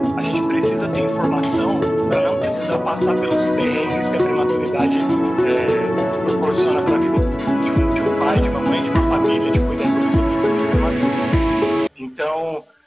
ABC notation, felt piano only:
X:1
M:4/4
L:1/8
Q:1/4=101
K:Alyd
V:1 name="Felt piano"
C E A c C E A c | d B F D B, D F B | C E F A c A F E | B, C E G B, C E G |
B, C E G B, C E G |]